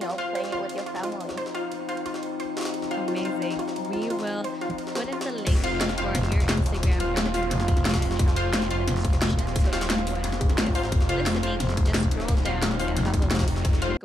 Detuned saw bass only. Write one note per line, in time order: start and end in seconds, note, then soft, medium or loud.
5.47 5.96 F1 loud
5.98 6.13 F1 loud
6.66 7.50 D#1 loud
8.02 8.18 F1 loud
8.19 8.69 F1 loud
8.71 8.86 F1 loud
9.39 10.23 D#1 loud
10.24 10.57 F1 loud
10.58 10.91 G#1 loud
10.92 11.42 F1 medium
11.43 11.59 F1 loud
12.11 12.95 D#1 loud
13.48 13.63 F1 loud
13.65 13.97 F1 loud